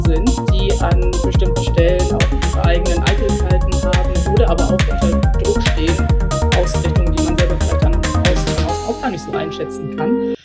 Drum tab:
CC |----------------|----------------|----------------|----------------|
HH |xxo-xxoxxxoxxxox|xxoxxxo-xxoxxxox|xxoxxxoxxxoxxxox|xxoxxxoxxxoxxxox|
CP |----------------|----x-x-----x---|----x-------x---|----x-x-----x---|
SD |----------------|----------------|----------------|----------------|
BD |o---o---o---o---|o---o---o---o---|o---o---o---o---|o---o---o---o---|

CC |----------------|x---------------|
HH |xxoxxxoxxxoxxxox|----------------|
CP |----x-----x-x---|----------------|
SD |------------oooo|----------------|
BD |o---o---o---o---|----------------|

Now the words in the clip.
sind, die an bestimmten Stellen auch ihre eigenen Eitelkeiten haben oder aber auch unter Druck stehen, Ausrichtungen, die man selber vielleicht dann aus, von außen auch gar nicht so einschätzen kann.